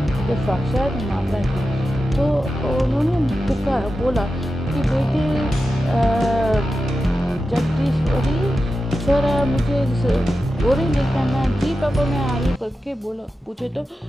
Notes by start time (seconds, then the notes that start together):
0.08 C1 C2, kick, floor tom
0.42 floor tom
0.75 D#1 D#2, kick, mid tom
0.93 floor tom
1.10 G1 G2, floor tom
1.27 mid tom
1.43 C1 C2, kick, floor tom
1.95 floor tom
2.12 kick, mid tom
2.29 C1 C2, floor tom
2.45 D#1 D#2, floor tom
2.79 A#1 A#2, kick, floor tom
3.14 floor tom
3.31 G1 G2
3.48 kick, snare, mid tom
3.65 floor tom
3.81 G#1 G#2, floor tom
3.99 mid tom
4.15 F1 F2, kick, floor tom
4.67 D#1 D#2, floor tom, mid tom
4.84 C1 C2, kick, snare
5.01 high tom
5.18 D#1 D#2, mid tom
5.35 C1 C2, floor tom
5.52 C1 C2, kick, crash
6.03 G1 G2, kick
6.20 snare, ride bell
6.54 C1 C2, kick
6.88 ride bell
7.05 F1 F2, kick
7.38 C1 C2
7.54 D#1 D#2, snare, ride bell
8.06 C1 C2, kick
8.24 kick, ride bell
8.57 A#1 A#2, kick
8.91 snare, ride bell
9.08 C1 C2, kick
9.27 snare
9.57 A#1 A#2, kick, ride bell
10.08 F1 F2, kick
10.26 snare, ride bell
10.43 C1 C2
10.59 D1 D2, kick
10.94 C1 C2, kick, ride bell
11.44 G1 G2, kick
11.61 snare, ride bell
11.95 C1 C2, kick
12.29 ride bell
12.45 F1 F2, kick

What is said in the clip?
उधर साक्षात माता थी। तो उन्होंने पुकार बोला कि बेटी जगदीश्वरी, सर मुझे डोरी लेके आना। जी, पापा, मैं आ रही हूँ करके बोला, पूछे तो